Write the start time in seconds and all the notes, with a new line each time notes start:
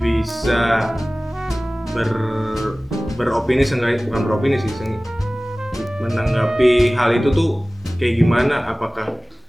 Already playing: C#2 E4
0.26 D#4, muted upright bass stroke
0.42 B1 E3 G#3 B3 C#4 F#4 G#4, snare, hi-hat pedal
0.80 E4, snare
0.95 F#1 D#4, brush sweep, snare
1.33 F#4
1.48 A#1 E4, snare, hi-hat pedal
1.86 D#4, snare
2.01 G#1 D4, brush sweep, snare
2.54 C2, snare, hi-hat pedal
2.90 D#3 G3 G#3 C4 G4, muted upright bass stroke, snare
3.07 D#2, brush sweep, snare
3.60 G#2, snare, hi-hat pedal
3.98 snare
4.13 G2 F3 G#3 B3 D4 F4 G4, brush sweep, snare
4.51 G4
4.66 F2 A4, snare, hi-hat pedal
5.04 A#4, snare
5.19 G#2 B4, brush sweep, snare
5.57 C5
5.72 G2, snare, hi-hat pedal
5.77 D5
6.09 D#5, snare
6.26 C3, brush sweep, snare
6.43 A#2
6.61 G2
6.78 G#2, snare, hi-hat pedal
7.15 D#3 G3 A#3 C4 G4
7.32 G2, brush sweep, snare
7.85 F2, snare, hi-hat pedal
8.21 E3 G#3 B3 D4 F#4
8.38 E2, brush sweep, snare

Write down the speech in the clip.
bisa ber beropini seenggaknya bukan beropini sih seng- menanggapi hal itu tuh kayak gimana apakah